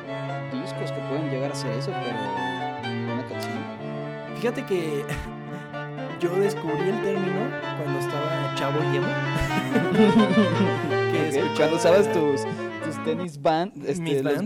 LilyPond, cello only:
\new Staff \with { instrumentName = "Cello" } { \clef bass \time 4/4 \key d \minor \tempo 4 = 128 cis4 cis4 cis4 cis4 | c4 c4 bes,4 a,4 | d4 d4 d4 d4 | d4 d4 d4 d4 |
cis4 cis4 cis4 cis4 | c4 c4 bes,4 bes,4 | a,4 a,4 a,4 a,4 | }